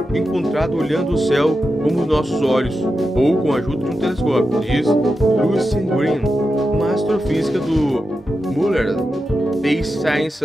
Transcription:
0.09 F#2 A3, concert bass drum
0.26 F#3 A3 C#4 F#4 C#5
0.42 G#3 A3 C#4 F#4 C#5, snare
0.60 C#2 A3, concert bass drum
0.77 A3 B3 C#4 F#4 C#5
0.94 A3 C#4 F#4 C#5, snare
1.11 F#2 A3, concert bass drum
1.28 A3 C#4 F#4 C#5
1.45 A3 C#4 F#4 C#5, snare
1.63 C#2, concert bass drum
1.79 A3 C#4 F#4 C#5
1.95 G#3 A3 C#4 F#4 C#5, snare
2.13 A1 F#3, concert bass drum
2.30 A3 C#4 F#4 C#5
2.47 G#3 A3 C#4 F#4 C#5, snare
2.65 A1 F#3, concert bass drum
2.81 A3 C#4 F#4 C#5
2.97 A3 C#4 F#4 C#5, snare
3.15 A1, concert bass drum
3.31 A3 C#4 F#4 C#5
3.48 A3 C#4 F#4 C#5, snare
3.67 A1, concert bass drum
3.82 A3 C#4 F#4 C#5
4.00 A3 C#4 F#4 C#5, snare
4.18 B1 B3, concert bass drum
4.35 G#3 A3 B3 G#4 D5
4.51 G#3 A3 B3 G#4 D5, snare
4.68 B1 B3, concert bass drum
4.85 G#3 B3 D4 G#4 D5
5.03 G#3 B3 G#4 D5, snare
5.19 C2 A3, concert bass drum
5.36 G#3 C4 D#4 F#4 F#5
5.53 A3 C4 D#4 F#4 F#5, snare
5.71 C2 G#3, concert bass drum
5.88 F#3 C4 D#4 F#4 F#5
6.05 A3 C4 D#4 F#4 F#5, snare
6.22 C#2 G#3, concert bass drum
6.38 G#3 C#4 F#4 C#5
6.55 G#3 C#4 F#4 C#5, snare
6.73 G#1, concert bass drum
6.90 G#3 C#4 F#4 C#5
7.07 G#3 C#4 F#4 C#5, snare
7.25 C#2, concert bass drum, snare
7.41 G#3 C#4 F4 C#5
7.58 G#3 C#4 F4 C#5
7.76 G#1, concert bass drum, snare
7.93 G#3 C#4 F4 C#5
8.10 G#3 C#4 F4 C#5
8.26 F#2 A3, concert bass drum
8.43 F#3 C#4 F#4 C#5
8.60 F#3 G#3 C#4 F#4 C#5, snare
8.78 C#2 A3, concert bass drum
8.94 F#3 B3 C#4 F#4 C#5
9.11 F#3 C#4 F#4 C#5, snare
9.29 F#2 A3, concert bass drum
9.45 F#3 C#4 F#4 C#5
9.62 F#3 A3 C#4 F#4 C#5, snare
9.80 C#2, concert bass drum
9.96 F#3 C#4 F#4 C#5
10.13 F#3 G#3 C#4 F#4 C#5, snare

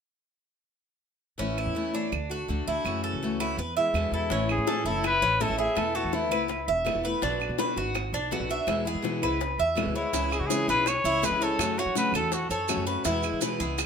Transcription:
1.38 A1 E3 A3 C#4 E4
1.58 E4, claves
1.66 E2
1.75 E3 A3 C#4 E4
1.94 A3 C#4 D4 E4
2.12 D2, muted steel-string acoustic guitar stroke, claves
2.30 A3 D4 F#4
2.48 D2 D3 A3 D4 F#4
2.67 D2 E4
2.85 F#2 C#3 E3 A3 C#4 F#4, claves
3.04 A4
3.13 C#2
3.23 C#3 E3 A3 C#4 F#4
3.40 A3 C#4 E4 F#4, claves
3.57 E2 B4, muted steel-string acoustic guitar stroke
3.77 G#3 B3 E4 E5
3.94 E2 B2 D3 G#3 B3 E4, claves
4.12 E2 E4 A4
4.30 A1 E3 A3 C#4 E4, high bongo
4.49 A3 C#4 E4 G#4, claves
4.58 A2
4.67 E3 A3 C#4 E4 A4, high bongo
4.85 F#1 A3 C#4 E4 A4, high bongo
5.04 B4, muted steel-string acoustic guitar stroke, high bongo, claves
5.22 A1 C#4, high bongo
5.40 E3 A3 C#4 E4 A4, high bongo, low bongo
5.49 A1
5.58 A3 C#4 E4 G#4 E5, high bongo
5.75 E1 E3 A3 B3 E4 A4, high bongo, claves
5.95 A3 B3 E4 F#4 A4
6.04 E2
6.12 E3 A3 B3 E4, high bongo
6.31 C#2 A3 B3 E4 B4, high bongo, claves
6.48 muted steel-string acoustic guitar stroke, high bongo
6.68 E1 E5, high bongo
6.85 E3 A3 B3 E4, high bongo, low bongo, claves
6.95 E1
7.03 A3 B3 E4 B4, high bongo
7.22 B1 B2 D3 B3 D4 F#4, high bongo
7.40 B3 D4 F#4, claves
7.49 B2
7.58 B2 D3 B3 D4 F#4 B4, high bongo
7.76 G#1 B3 D4 F#4, high bongo
7.94 muted steel-string acoustic guitar stroke, high bongo, claves
8.13 B1 D4, high bongo
8.31 B2 D3 B3 D4 F#4, high bongo, low bongo
8.40 B1
8.49 B3 D4 F#4 E5, high bongo
8.67 E2 B2 E3 G#3 B3 E4, high bongo, claves
8.85 G#3 B3 E4 G#4
8.95 E3
9.02 B2 E3 G#3 B3 E4, high bongo
9.22 C#2 G#3 B3 E4 B4, high bongo, claves
9.41 muted steel-string acoustic guitar stroke, high bongo
9.58 E2 E5, high bongo
9.75 B2 E3 G#3 B3 E4, high bongo, low bongo, claves
9.86 D2
9.96 G#3 B3 E4 C#5, high bongo
10.13 C#2 C#3 E3 G#3 C#4 E4, high bongo, maracas
10.31 G#3 C#4 E4 G#4, claves, maracas
10.40 C#3 F#4
10.46 C#3 G#4, high bongo
10.50 E3 G#3 C#4 E4 C#5, maracas
10.68 B1 G#3 C#4 E4 G#4 B4, high bongo, maracas
10.86 C#5, muted steel-string acoustic guitar stroke, high bongo, claves, maracas
11.04 C#2 E4, high bongo, maracas
11.22 C#3 E3 G#3 C#4 E4 G#4 B4, high bongo, low bongo, maracas
11.31 C#2
11.41 G#3 C#4 E4 A4 C#5, high bongo, maracas
11.58 F#2 C#3 F#3 A3 C#4 F#4, high bongo, claves, maracas
11.77 A3 C#4 F#4 C#5, maracas
11.86 F#3
11.95 C#3 F#3 A3 C#4 F#4 B4, high bongo, maracas
12.12 E2 A3 C#4 F#4 A4, high bongo, claves, maracas
12.32 F#4, muted steel-string acoustic guitar stroke, high bongo, maracas
12.49 F#2 A4 C#5, high bongo, maracas
12.68 C#3 F#3 A3 C#4 F#4, high bongo, low bongo, claves, maracas
12.77 F#2
12.86 A3 C#4 F#4 B4, high bongo, maracas
13.05 E2 B2 E3 G#3 B3 E4, high bongo, maracas
13.23 G#3 B3 E4, claves, maracas
13.33 E3
13.41 B2 E3 G#3 B3 E4 B4, high bongo, maracas
13.60 C#2 G#3 B3 E4 G#4, high bongo, maracas
13.78 muted steel-string acoustic guitar stroke, high bongo, claves, maracas

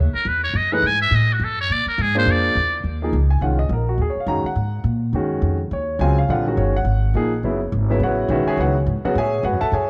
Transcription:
Already playing: D#2
0.14 A#4, muted upright bass stroke
0.25 E2 B4
0.43 C#5
0.54 F#2 D#5
0.72 E3 A3 D#4 G#4 B4 F#5
0.82 G#2 G#5
1.01 E5
1.11 A2
1.15 D#5
1.33 F#4
1.40 F#2
1.44 A4
1.61 C#5
1.70 A#2 D5
1.86 A#4, muted upright bass stroke
1.98 G#2 G#4
2.15 A#3 D4 F4 G#4 C5
2.26 F2
2.31 D5
2.55 E2
2.84 D#2
3.02 F3 A#3 D#4 G#4
3.13 C#2
3.30 G#5
3.41 C2 D#3 G#3 C#4 F4 F#5
3.59 D#5
3.69 A#1 A#4
3.89 F#4
3.98 D#2 G#4
4.10 C#5
4.15 muted upright bass stroke
4.20 F5
4.26 F#2 D#3 G#3 C#4 F#4 A#5
4.44 F#5, muted upright bass stroke
4.55 G#2
4.84 A#2
5.13 F#2 D#3 G#3 C#4 F#4
5.42 F2
5.71 D#2 C#5
5.99 C#2 C#3 F#3 C4 F4 G#5
6.18 F5
6.29 A#1 D3 G3 C4 F4 F#5
6.46 D#3 G#3 C#4 F#4 A#4
6.57 G1 C#5
6.76 F#5
6.85 G#1
7.14 A#1 F3 A#3 D#4 G#4
7.43 F#1 C#3 F#3 B3 E4
7.72 G#1
7.89 C#3 F#3 B3 E4 B4 C#5 E5
8.00 A1 F#4 B4 C#5 F#5
8.29 B1 D#3 G#3 C#4 E4 F#4 B4 C#5 E5
8.45 G#4 C#5 E5 G#5, muted upright bass stroke
8.57 C#2 C#3 F#3 B3 E4 F#4 C#5 F#5
8.62 B4
8.87 G#2
9.04 C#3 F#3 B3 F#4 B4 C#5 F#5, muted upright bass stroke
9.15 A2 G#4 E5 G#5
9.19 C#5
9.43 G#2 F#4 B4 C#5 F#5
9.53 F#2
9.61 E2 A4 E5 F#5 A5
9.72 F#2 G#4 C#5 E5 G#5

